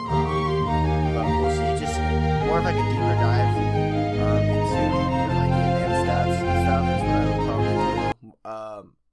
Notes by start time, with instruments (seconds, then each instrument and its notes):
Already playing: harp A#2 F3 A#3 F4 G#4
0.07 double bass section D#2, harp D#3, viola section A#3 G4, cello section G4, violin section F5 A#5, flute A#5
0.27 viola section A#3 G4, harp D#4, violin section F5 C#6, flute C#6
0.46 viola section A#3 G4, harp F4, violin section F5 C6, flute C6
0.65 double bass section D#2, viola section A#3 G4, cello section D#4, harp A#4, violin section F5 A#5, flute A#5
0.85 viola section A#3 G4, harp G4, violin section F5 G#5, flute G#5
1.03 viola section A#3 G4, harp F4, violin section F5 G5, flute G5
1.23 double bass section D#2, harp D#3, viola section A#3 G4, cello section G4, violin section F5 A#5, flute A#5
1.42 viola section A#3 G4, harp D#4, violin section F5, flute F5
1.64 viola section A#3 G4, harp F4, violin section F5
1.81 double bass section D#2, viola section A#3 G4, cello section A#4, harp A#4, violin section F5 G5, flute G5
2.02 viola section A#3 G4, harp G4, violin section F5
2.21 viola section A#3 G4, harp F4, violin section F5 G5, flute G5
2.40 double bass section G#1, harp G#2, viola section B3 G#4, cello section G#4, violin section D#5 G#5, flute G#5
2.60 harp D#3, viola section B3 G#4, violin section D#5
2.78 viola section B3 G#4, harp D#4, violin section D#5 A#5, flute A#5
2.98 double bass section G#1, viola section B3 G#4, cello section F4, harp B4, violin section D#5 G#5, flute G#5
3.17 viola section B3 G#4, harp G#4, violin section D#5 A#5, flute A#5
3.36 viola section B3 G#4, harp D#4, violin section D#5 G#5, flute G#5
3.56 double bass section G#1, harp G#2, viola section B3 G#4, cello section D#4, violin section D#5
3.74 harp D#3, viola section B3 G#4, violin section D#5 G5, flute G5
3.93 viola section B3 G#4, harp D#4, violin section D#5 F5, flute F5
4.13 double bass section G#1, viola section B3 G#4, harp B4, violin section D#5, flute D#5
4.32 viola section B3 G#4, harp G#4, violin section D#5
4.51 viola section B3 G#4, harp D#4, violin section D#5 A#5, flute A#5
4.71 double bass section F1, harp F2, viola section C4 C5, violin section F5 A5, flute A5
4.90 harp C3, viola section C4 C5, violin section F5 C6, flute C6
5.09 viola section C4 C5, harp F4, violin section F5 A#5, flute A#5
5.29 double bass section F1, viola section C4 C5, cello section F4, harp C5, violin section F5 A5, flute A5
5.47 viola section C4 C5, harp F4, violin section F5 G5, flute G5
5.67 viola section C4 C5, harp C4, violin section F5, flute F5
5.86 double bass section F1, harp F2, viola section C4 C5, violin section F5 A5, flute A5
6.05 harp C3, viola section C4 C5, violin section F5, flute F5
6.25 viola section C4 C5, harp F4, violin section F5
6.43 double bass section F1, viola section C4 C5, harp C5, violin section F5 G5, flute G5
6.63 viola section C4 C5, harp F4, violin section F5
6.82 viola section C4 C5, harp C4, violin section F5 G5, flute G5
7.01 double bass section G#1, harp G#2, viola section C4 G#4, cello section D#4, violin section D#5 G#5, flute G#5
7.21 harp D#3, viola section C4 G#4, violin section D#5
7.38 viola section C4 G#4, harp D#4, violin section D#5 A#5, flute A#5
7.58 double bass section G#1, viola section C4 G#4, cello section F4, harp C5, violin section D#5 G#5, flute G#5
7.77 viola section C4 G#4, harp D#4, violin section D#5 A#5, flute A#5
7.96 viola section C4 G#4, harp C4, violin section D#5 G#5, flute G#5